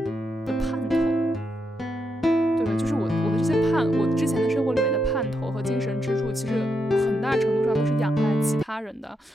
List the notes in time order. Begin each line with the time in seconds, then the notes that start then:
0.06 A2
0.47 C4
0.90 C4 E4
1.35 G#2
1.80 B3
2.23 B3 E4
2.66 A2
3.10 E3
3.53 A4
3.93 C4
4.36 A4
4.77 C5
5.23 C3
5.65 G3
6.08 G4
6.48 A3
6.91 G4
7.32 A4
7.75 D3
8.17 A3